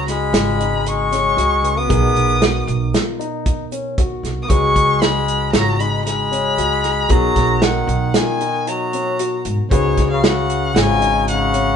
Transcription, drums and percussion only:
0.08 snare, closed hi-hat
0.34 snare, closed hi-hat, shaker
0.60 closed hi-hat
0.86 closed hi-hat
1.12 snare, closed hi-hat, shaker
1.38 closed hi-hat
1.64 closed hi-hat
1.90 kick, closed hi-hat, shaker
2.16 closed hi-hat, shaker
2.42 snare, closed hi-hat, shaker
2.68 closed hi-hat
2.94 snare, closed hi-hat, shaker
3.20 closed hi-hat, shaker
3.46 kick, closed hi-hat
3.72 closed hi-hat, shaker
3.98 kick, closed hi-hat
4.25 snare, closed hi-hat
4.50 kick, closed hi-hat, shaker
4.76 kick, closed hi-hat
5.02 snare, closed hi-hat
5.28 closed hi-hat
5.53 snare, closed hi-hat, shaker
5.80 closed hi-hat
6.07 snare, closed hi-hat
6.33 closed hi-hat, shaker
6.58 closed hi-hat
6.84 snare, closed hi-hat
7.09 kick, closed hi-hat, shaker
7.36 kick, snare, closed hi-hat
7.62 snare, closed hi-hat
7.89 closed hi-hat
8.14 snare, closed hi-hat, shaker
8.41 closed hi-hat
8.67 closed hi-hat
8.93 closed hi-hat, shaker
9.19 closed hi-hat
9.45 closed hi-hat
9.71 kick, closed hi-hat, shaker
9.97 kick, snare, closed hi-hat
10.24 snare, closed hi-hat
10.50 closed hi-hat
10.76 snare, closed hi-hat, shaker
11.02 closed hi-hat
11.28 closed hi-hat
11.54 closed hi-hat, shaker

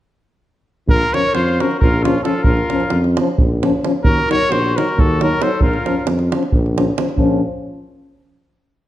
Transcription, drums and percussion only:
0.88 davul low
1.02 davul high
1.14 davul high
1.25 davul high
1.35 davul high
1.48 davul high
1.60 davul high
1.71 davul high
1.82 davul low
2.05 davul high
2.25 davul high
2.44 davul low
2.57 davul high
2.70 davul high
2.80 davul high
2.90 davul high
3.04 davul high
3.17 davul high
3.27 davul high
3.38 davul low
3.63 davul high
3.84 davul high
4.04 davul low
4.17 davul high
4.31 davul high
4.42 davul high
4.52 davul high
4.66 davul high
4.78 davul high
4.88 davul high
4.99 davul low
5.21 davul high
5.42 davul high
5.61 davul low
5.73 davul high
5.86 davul high
6.07 davul high
6.19 davul high
6.32 davul high
6.43 davul high
6.52 davul low
6.66 davul high
6.78 davul high
6.98 davul high
7.09 davul high
7.17 davul low

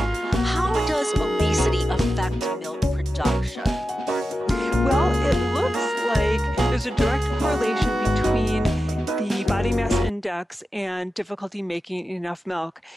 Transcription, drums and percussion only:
0.14 closed hi-hat
0.33 kick, snare, closed hi-hat
0.56 closed hi-hat
0.74 open hi-hat
0.98 closed hi-hat
1.16 kick, closed hi-hat
1.40 closed hi-hat
1.58 closed hi-hat
1.81 closed hi-hat
1.99 kick, snare, closed hi-hat
2.22 closed hi-hat
2.41 closed hi-hat
2.64 closed hi-hat
2.82 kick, closed hi-hat
3.06 closed hi-hat
3.25 snare, closed hi-hat
3.47 closed hi-hat
3.66 kick, snare, closed hi-hat
3.89 closed hi-hat
4.07 open hi-hat
4.31 closed hi-hat
4.49 kick, closed hi-hat
4.73 closed hi-hat
4.91 closed hi-hat
5.14 closed hi-hat
5.32 kick, snare, closed hi-hat
5.56 closed hi-hat
5.74 closed hi-hat
5.97 closed hi-hat
6.15 kick, closed hi-hat
6.38 closed hi-hat
6.58 snare, closed hi-hat
6.81 closed hi-hat
6.98 kick, snare, closed hi-hat
7.22 closed hi-hat
7.40 open hi-hat
7.64 closed hi-hat
7.82 kick, closed hi-hat
8.05 closed hi-hat
8.24 closed hi-hat
8.47 closed hi-hat
8.65 kick, snare, closed hi-hat
8.89 closed hi-hat
9.07 closed hi-hat
9.30 snare, closed hi-hat
9.48 kick, closed hi-hat
9.72 closed hi-hat
9.91 snare, closed hi-hat

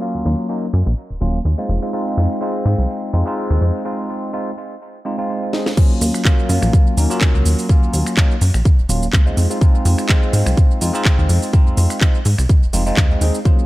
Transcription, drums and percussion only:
5.53 snare
5.66 snare
5.77 kick, crash, shaker
6.01 open hi-hat, shaker
6.14 finger snap, shaker
6.25 kick, clap, shaker
6.49 open hi-hat, shaker
6.62 finger snap, shaker
6.73 kick, shaker
6.97 open hi-hat, shaker
7.11 shaker
7.21 kick, clap, shaker
7.46 open hi-hat, shaker
7.59 open hi-hat, shaker
7.69 kick, shaker
7.93 open hi-hat, shaker
8.06 finger snap, shaker
8.17 kick, clap, shaker
8.41 open hi-hat, shaker
8.54 finger snap, shaker
8.65 kick, shaker
8.89 open hi-hat, shaker
9.03 shaker
9.13 kick, clap, shaker
9.37 open hi-hat, shaker
9.51 shaker
9.61 kick, shaker
9.85 open hi-hat, shaker
9.98 finger snap, shaker
10.09 kick, clap, shaker
10.33 open hi-hat, shaker
10.46 finger snap, shaker
10.57 kick, shaker
10.81 open hi-hat, shaker
10.95 shaker
11.05 kick, clap, shaker
11.29 open hi-hat, shaker
11.42 open hi-hat, shaker
11.53 kick, shaker
11.77 open hi-hat, shaker
11.90 finger snap, shaker
12.01 kick, clap, shaker
12.25 open hi-hat, shaker
12.38 finger snap, shaker
12.49 kick, shaker
12.73 open hi-hat, shaker
12.87 shaker
12.97 kick, clap, shaker
13.21 open hi-hat, shaker
13.34 shaker
13.45 kick, shaker

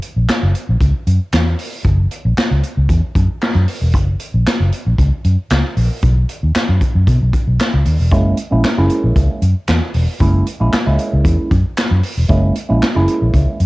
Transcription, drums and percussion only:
0.02 closed hi-hat
0.28 snare, clap, closed hi-hat
0.55 closed hi-hat
0.80 kick, closed hi-hat
1.07 closed hi-hat
1.32 snare, clap, closed hi-hat
1.59 open hi-hat
1.85 kick, closed hi-hat
2.11 closed hi-hat
2.37 snare, clap, closed hi-hat
2.63 closed hi-hat
2.89 kick, closed hi-hat
3.15 kick, closed hi-hat
3.41 snare, clap, closed hi-hat
3.68 open hi-hat
3.94 kick, closed hi-hat
4.20 closed hi-hat
4.46 snare, clap, closed hi-hat
4.72 closed hi-hat
4.98 kick, closed hi-hat
5.24 closed hi-hat
5.50 snare, clap, closed hi-hat
5.77 open hi-hat
6.02 kick, closed hi-hat
6.29 closed hi-hat
6.55 snare, clap, closed hi-hat
6.81 kick, closed hi-hat
7.07 kick, closed hi-hat
7.33 kick, closed hi-hat
7.59 snare, clap, closed hi-hat
7.85 open hi-hat
8.11 kick, closed hi-hat
8.37 closed hi-hat
8.64 snare, clap, closed hi-hat
8.90 closed hi-hat
9.16 kick, closed hi-hat
9.42 closed hi-hat
9.68 snare, clap, closed hi-hat
9.94 open hi-hat
10.20 kick, closed hi-hat
10.47 closed hi-hat
10.73 snare, clap, closed hi-hat
10.99 closed hi-hat
11.25 kick, closed hi-hat
11.51 kick, closed hi-hat
11.77 snare, clap, closed hi-hat
12.03 open hi-hat
12.29 kick
12.55 closed hi-hat
12.82 snare, clap, closed hi-hat
13.08 closed hi-hat
13.34 kick, closed hi-hat
13.60 closed hi-hat

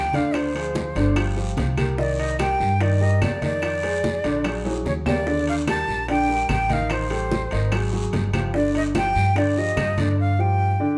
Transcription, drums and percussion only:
0.13 high conga, high timbale, short guiro
0.34 high bongo, high conga, high timbale, long guiro, claves
0.55 high bongo, high conga, high timbale
0.75 high bongo, high conga, short guiro
0.96 high bongo, high conga, high timbale, short guiro
1.16 high bongo, high conga, high timbale, long guiro, claves
1.37 high bongo, high conga
1.57 high bongo, low bongo, high conga, high timbale, short guiro
1.77 high conga, high timbale, short guiro, claves
1.98 high bongo, high conga, long guiro
2.19 high bongo, high conga, high timbale
2.39 high bongo, high conga, high timbale, short guiro, claves
2.60 high bongo, high conga, short guiro
2.80 high bongo, high conga, high timbale, long guiro
3.01 high bongo, high conga
3.22 high bongo, low bongo, high conga, high timbale, low timbale, short guiro, claves
3.42 high conga, high timbale, short guiro
3.62 high bongo, high conga, high timbale, long guiro, claves
3.83 high bongo, high conga, high timbale
4.04 high bongo, high conga, short guiro
4.24 high bongo, high conga, high timbale, short guiro
4.44 high bongo, high conga, high timbale, long guiro, claves
4.65 high bongo, high conga, high timbale
4.86 high bongo, low bongo, high conga, short guiro
5.06 high conga, low timbale, short guiro, claves
5.27 high bongo, long guiro
5.47 high bongo, high conga, high timbale
5.67 high bongo, high conga, high timbale, short guiro, claves
5.88 high bongo, high conga, short guiro
6.08 high bongo, high conga, high timbale, long guiro
6.29 high bongo, high conga
6.49 high bongo, low bongo, high conga, high timbale, short guiro, claves
6.70 high conga, high timbale, short guiro
6.90 high bongo, high conga, high timbale, long guiro, claves
7.10 high bongo, high conga, high timbale
7.31 high bongo, high conga, short guiro
7.51 high bongo, high conga, high timbale, short guiro
7.72 high bongo, high conga, high timbale, long guiro, claves
7.93 high bongo, high conga
8.13 high bongo, low bongo, high conga, high timbale, short guiro
8.33 high conga, high timbale, short guiro, claves
8.54 high bongo, high conga, long guiro
8.74 high bongo, high conga, high timbale
8.95 high bongo, high conga, high timbale, short guiro, claves
9.15 high bongo, high conga, short guiro
9.36 high bongo, high conga, high timbale, long guiro
9.57 high bongo, high conga
9.77 high bongo, low bongo, high conga, high timbale, short guiro, claves
9.98 high conga, high timbale, short guiro

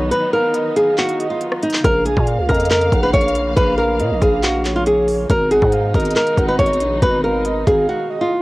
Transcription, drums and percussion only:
0.12 closed hi-hat
0.54 closed hi-hat
0.76 closed hi-hat
0.98 clap, closed hi-hat
1.09 closed hi-hat
1.20 closed hi-hat
1.41 closed hi-hat
1.52 cross-stick
1.63 closed hi-hat, open hi-hat
1.70 clap, closed hi-hat
1.77 closed hi-hat
1.84 kick, closed hi-hat
2.06 closed hi-hat
2.17 kick
2.27 closed hi-hat
2.49 kick, closed hi-hat
2.54 closed hi-hat
2.60 closed hi-hat
2.65 closed hi-hat
2.71 clap, closed hi-hat
2.81 closed hi-hat
2.92 kick, closed hi-hat
3.14 kick, closed hi-hat
3.21 closed hi-hat
3.28 closed hi-hat
3.35 closed hi-hat
3.57 kick, closed hi-hat
4.00 closed hi-hat
4.22 kick, closed hi-hat
4.43 clap, closed hi-hat
4.65 clap, closed hi-hat
4.86 closed hi-hat
5.08 open hi-hat
5.30 kick, closed hi-hat
5.51 closed hi-hat
5.62 kick
5.72 closed hi-hat
5.94 kick, closed hi-hat
6.00 closed hi-hat
6.05 closed hi-hat
6.11 closed hi-hat
6.16 clap, closed hi-hat
6.27 closed hi-hat
6.38 kick, closed hi-hat
6.59 kick, closed hi-hat
6.66 closed hi-hat
6.73 closed hi-hat
6.81 closed hi-hat
7.02 kick, closed hi-hat
7.45 closed hi-hat
7.67 kick, closed hi-hat

